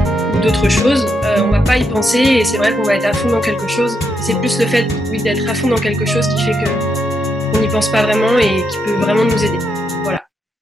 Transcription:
Already playing: nylon-string guitar F3 C4 G#4 D#5
0.05 muted trumpet A#4, high conga, cabasa
0.18 cabasa
0.33 nylon-string guitar F3 C4 G#4 D#5, high bongo, low conga
0.48 muted trumpet G#4, kick, high conga, cabasa
0.63 fretless electric bass A#1, high bongo, cabasa
0.76 nylon-string guitar G#3 F#4 A#4 C#5, muted trumpet C#5, cross-stick, mid tom, cabasa
1.07 high bongo, cabasa
1.22 low conga, cabasa
1.35 nylon-string guitar G#3 F#4 A#4 F5, high bongo, cabasa
1.52 fretless electric bass G#1
1.66 kick, mid tom, cabasa
1.81 high bongo, high conga, low conga, cabasa
1.93 ambient pad C#3 F4 G#4, nylon-string guitar C#4 G#4, muted trumpet A#4, synth texture A#5 A#6, cabasa
1.99 nylon-string guitar F5
2.11 cabasa
2.25 mid tom, cabasa
2.40 cabasa
2.54 muted trumpet C5, cabasa
2.70 cabasa
2.84 cabasa
3.00 cabasa
3.13 muted trumpet C#5, mid tom, cabasa
3.29 cabasa
3.43 cabasa
3.59 muted trumpet A#4, cabasa
3.71 cabasa
3.87 cabasa
4.01 muted trumpet G#4, mid tom, cabasa
4.17 cabasa
4.27 ambient pad F#2 G#3 A#3 F4, nylon-string guitar F#3 C#4 G#4, cabasa
4.32 nylon-string guitar A#4 C5
4.46 cabasa
4.60 cabasa
4.76 cabasa
4.89 mid tom, cabasa
5.05 cabasa
5.18 cabasa
5.35 cabasa
5.48 cabasa
5.63 cabasa
5.77 mid tom, cabasa
5.94 cabasa
6.06 muted trumpet D#5, cabasa
6.22 cabasa
6.37 muted trumpet F5, cabasa
6.53 cabasa
6.62 nylon-string guitar C#4 G#4, muted trumpet C#5, mid tom, cabasa
6.69 nylon-string guitar F5
6.81 cabasa
6.95 muted trumpet C#5, cabasa
7.11 cabasa
7.24 cabasa
7.40 cabasa
7.54 muted trumpet C#5, mid tom, cabasa
7.70 cabasa
7.83 cabasa
7.99 cabasa
8.13 muted trumpet C5, cabasa
8.28 cabasa
8.42 mid tom, cabasa
8.58 cabasa
8.72 muted trumpet A#4, cabasa
8.87 cabasa
8.98 ambient pad F2 D#3 G#4, nylon-string guitar F3 C4
9.02 nylon-string guitar D#4 G#4, cabasa
9.17 cabasa
9.29 mid tom, cabasa
9.46 cabasa
9.60 muted trumpet G#4, cabasa
9.75 cabasa
9.89 muted trumpet G#4, cabasa
10.04 cabasa

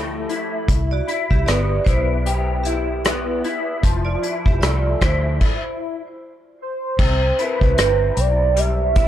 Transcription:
Already playing: fingered electric bass D2, clean electric guitar F3 A3 E4 G4
0.29 clean electric guitar E4, closed hi-hat
0.68 fingered electric bass C2, kick, closed hi-hat
0.91 vibraphone F#4 D5
1.08 clean electric guitar E4, closed hi-hat
1.30 fingered electric bass C2, vibraphone G4 E5, kick
1.46 fingered electric bass G1, clean electric guitar B3, vibraphone G4 D5, cross-stick, closed hi-hat
1.84 fingered electric bass B1, vibraphone E4 C5, clean electric guitar E4, kick, closed hi-hat
2.26 clean electric guitar G4, closed hi-hat
2.63 clean electric guitar E4, vibraphone G4 E5, closed hi-hat
3.05 clean electric guitar B3, cross-stick, closed hi-hat
3.44 clean electric guitar E4, closed hi-hat
3.83 fingered electric bass F1, clean electric guitar F3, kick, closed hi-hat
4.05 vibraphone F4 D5
4.22 clean electric guitar E4, closed hi-hat
4.46 fingered electric bass F1, vibraphone G4 E5, kick
4.61 fingered electric bass C2, clean electric guitar A3, vibraphone F4 D5, cross-stick, closed hi-hat
5.01 fingered electric bass D2, clean electric guitar E4, vibraphone E4 C5, kick, cross-stick, closed hi-hat
5.41 kick, crash
6.62 soft synth lead C5
6.99 fingered electric bass C2, clean electric guitar C3, kick, crash
7.39 clean electric guitar E4, soft synth lead B4, closed hi-hat
7.61 fingered electric bass C2, kick
7.77 fingered electric bass G1, clean electric guitar C4, cross-stick, closed hi-hat
8.17 fingered electric bass B1, soft synth lead D5, closed hi-hat
8.56 clean electric guitar G3, soft synth lead E5, closed hi-hat
8.96 clean electric guitar E4, kick, closed hi-hat

